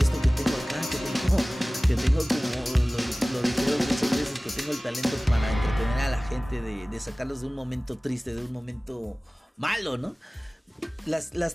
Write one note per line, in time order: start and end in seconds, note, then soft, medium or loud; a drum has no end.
0.00 1.80 C3 medium
0.00 1.80 G3 medium
0.00 1.80 C4 medium
0.00 1.80 D#4 medium
0.00 kick loud
0.00 ride medium
0.00 tambourine soft
0.14 tambourine soft
0.24 kick loud
0.24 ride medium
0.37 ride soft
0.37 tambourine medium
0.46 snare loud
0.46 ride medium
0.46 tambourine soft
0.60 ride soft
0.60 tambourine soft
0.70 ride medium
0.83 tambourine medium
0.91 ride medium
0.91 tambourine soft
1.06 tambourine soft
1.15 snare soft
1.15 ride medium
1.28 kick loud
1.28 tambourine medium
1.38 snare loud
1.38 ride medium
1.38 tambourine soft
1.51 tambourine soft
1.60 snare soft
1.60 ride medium
1.74 tambourine medium
1.84 kick loud
1.84 ride medium
1.84 tambourine soft
1.97 snare soft
1.97 tambourine soft
2.07 kick medium
2.07 ride medium
2.20 tambourine medium
2.30 snare loud
2.30 ride medium
2.30 tambourine soft
2.43 snare soft
2.43 tambourine soft
2.53 ride medium
2.66 tambourine medium
2.75 kick loud
2.75 ride medium
2.89 tambourine soft
2.98 snare soft
2.98 ride medium
3.12 tambourine medium
3.21 snare loud
3.21 ride medium
3.21 tambourine soft
3.34 tambourine soft
3.44 snare loud
3.44 ride medium
3.57 snare medium
3.57 ride medium
3.57 tambourine medium
3.67 snare medium
3.67 ride medium
3.67 tambourine soft
3.80 snare medium
3.80 ride medium
3.80 tambourine soft
3.90 snare loud
3.90 ride medium
4.03 snare medium
4.03 ride medium
4.03 tambourine medium
4.12 snare loud
4.12 ride medium
4.12 tambourine soft
4.26 ride soft
4.26 tambourine soft
4.35 ride medium
4.49 tambourine medium
4.59 ride medium
4.59 tambourine soft
4.72 tambourine soft
4.95 tambourine medium
5.03 snare loud
5.03 ride medium
5.03 tambourine soft
5.18 tambourine soft
5.27 kick loud
5.27 crash medium
5.27 impact medium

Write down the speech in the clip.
esto que tengo acá, que tengo que tengo como lo, dijeron muchas veces que tengo el talento para entretener a la gente de, de sacarlos de un momento triste, de un momento malo, ¿no? Las, las